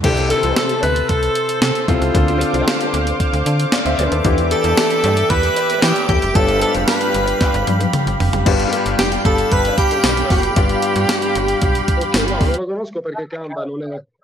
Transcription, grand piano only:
<<
  \new Staff \with { instrumentName = "Grand piano" } { \time 4/4 \key g \mixolydian \tempo 4 = 114 << { r1 | r2. <d'' f''>16 <c'' e''>16 <b' d''>16 <a' c''>16~ | <a' c''>16 r2. r8. | r1 |
r1 | r1 | } \\ { <c' e' g' a'>2.~ <c' e' g' a'>8 <c' e' g' a'>8 | <c' d' f' a'>2. r4 | <b d' e' g'>1 | <b d' f' g'>1 |
<b d' f' g'>1 | <b d' f' g'>1 | } >> }
  \new Staff \with { instrumentName = "Grand piano" } { \clef bass \time 4/4 \key g \mixolydian c4. r2 r8 | d4. r2 r8 | e4. r2 r8 | g,4. r2 r8 |
g,4. r2 r8 | g,4. r2 r8 | }
>>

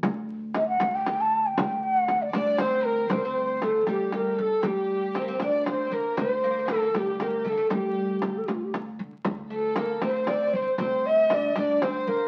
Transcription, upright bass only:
\new Staff \with { instrumentName = "Upright bass" } { \clef bass \time 6/8 \tempo 4. = 78 d,4. d,4. | d,4. d,4. | d,4. d,4 d16 r16 | d,4. d,4 d16 r16 |
d,4. d,4 d16 r16 | d,4. d,4 d16 r16 | d,4. d,4 d16 r16 | d,4. d,4 d16 r16 | }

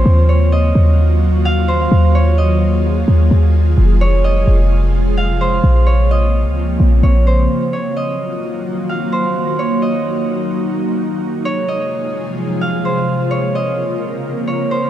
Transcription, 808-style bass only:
\new Staff \with { instrumentName = "808-style bass" } { \clef bass \time 4/4 \key ees \dorian \tempo 4 = 129 ees,4. ees,2~ ees,8 | ees,2~ ees,8 ees,8 ees,4 | f,,4. f,,2~ f,,8 | bes,,4.~ bes,,16 des,8. bes,,8 bes,,4 |
r1 | r1 | r1 | r1 | }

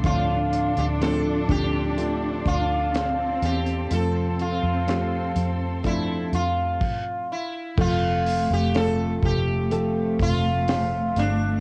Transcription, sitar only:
\new Staff \with { instrumentName = "Sitar" } { \time 4/4 \key f \major \tempo 4 = 62 f'8. g'16 a'8 g'4 f'4 g'8 | a'8 f'4 r8 e'8 f'4 e'8 | f'8. g'16 a'8 g'4 f'4 d'8 | }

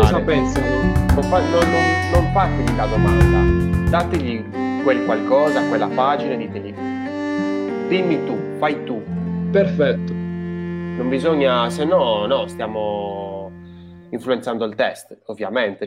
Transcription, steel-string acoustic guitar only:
\new Staff \with { instrumentName = "Steel-string acoustic guitar" } { \time 4/4 \key f \major \tempo 4 = 103 << { c'8 c'8 d'8 fis'8 c'16 d'16 c'4 c'16 d'16 | r8 a8 c'8 c'8 c'8 a4. | r8 g'8 d'4 f'16 g'8. d'8 bes8 | r8 g'8 d'4 g'4 d'8 bes8 |
<f a c' a'>1~ | <f a c' a'>1 | } \\ { fis,4. fis4. fis,4 | f,4. f2 f,8 | g,4. g4 d4. | g,4. g4 d4. |
f,1~ | f,1 | } >> }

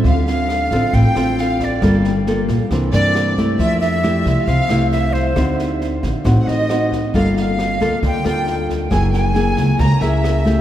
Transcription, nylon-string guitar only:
\new Staff \with { instrumentName = "Nylon-string guitar" } { \time 4/4 \key d \minor \tempo 4 = 136 << { <c' f' a'>4 r8 <c' f' a'>4 <c' f' a'>4. | <bes f' a'>8 r8 <bes f' a'>8 r8 <e bes d'>8 <e bes d'>4 <a e' g'>8~ | <a e' g'>4 <a e' g'>4 r8 <a e' g'>4. | <c' ees' fis'>4. r8 <c' ees' fis'>4 <c' ees' fis'>8 r8 |
<bes f' a'>4. <bes f' a'>4 <bes f' a'>4. | <ais e' gis'>4 <ais e' gis'>4 r8 <ais e' gis'>4 <a e' g'>8 | } \\ { d2 a,2 | g2 c2 | f2 c2 | d2 a,2 |
g2 d2 | fis2 cis2 | } >> }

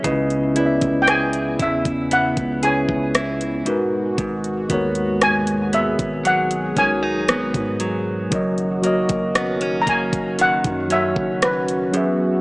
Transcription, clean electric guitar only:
\new Staff \with { instrumentName = "Clean electric guitar" } { \time 4/4 \key dis \phrygian \tempo 4 = 58 cis8 e'8 gis'8 e'8 b8 gis'8 e'8 gis,8 | gis,8 b4 b8 fis8 cis'16 dis'16 b8 fis8 | fis,8 ais8 b16 cis'16 ais8 dis8 cis'4 fis,8 | }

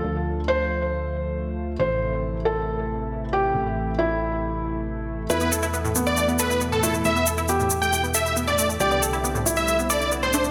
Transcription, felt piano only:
\new Staff \with { instrumentName = "Felt piano" } { \time 4/4 \key a \minor \tempo 4 = 137 a'4 c''2. | c''4. a'2 g'8~ | g'4 e'2. | e'4. b2 e'8~ |
e'4 g'2. | g'4. e'2 d'8 | }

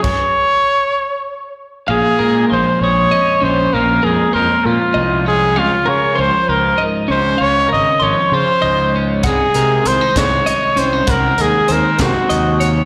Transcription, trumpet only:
\new Staff \with { instrumentName = "Trumpet" } { \time 6/8 \key bes \minor \tempo 4. = 65 des''2~ des''8 r8 | aes'4 c''8 des''4 c''8 | bes'8 aes'8 bes'8 f'4 aes'8 | f'8 des''8 c''8 bes'8 r8 c''8 |
des''8 ees''8 des''8 c''4 r8 | aes'4 c''8 des''4 c''8 | bes'8 aes'8 bes'8 ges'4 r8 | }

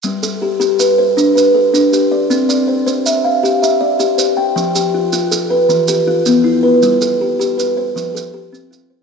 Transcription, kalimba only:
\new Staff \with { instrumentName = "Kalimba" } { \time 12/8 \key g \mixolydian \tempo 4. = 106 << { r8 a'8 g'4 b'8 c''4 b'8 a'4 g'8 d''8~ | d''8 d''8 c''4 e''8 f''4 e''8 d''4 c''8 g''8~ | g''8 g'8 f'4 a'8 b'4 g'8 f'4 e'8 b'8~ | b'8 a'8 g'4 b'8 c''4 a'8 g'4 f'8 c''8 | } \\ { g4 r8 g'4 r8 d'4 r8 d'4 r8 | c'4 r8 c''4 r8 g'4 r8 g'4 r8 | f4 r8 f'4 r8 e4 r8 b4 r8 | g4 r8 g'4 r8 f4 r8 c'4 r8 | } >> }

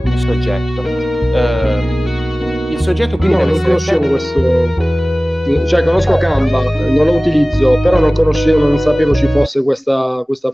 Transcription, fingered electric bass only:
\new Staff \with { instrumentName = "Fingered electric bass" } { \clef bass \time 4/4 \key gis \minor \tempo 4 = 76 b,,4. b,,8 b,,4. dis,8 | e,4. e,8 e,4 dis,8 fis,,8 | gis,,4. gis,,8 gis,,4. b,,8 | }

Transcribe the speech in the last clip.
il soggetto. Eh, il soggetto quindi no, deve non essere... Conoscevo questo... Cioè, conosco Canva, non lo utilizzo, però non conoscevo, non sapevo ci fosse questa, questa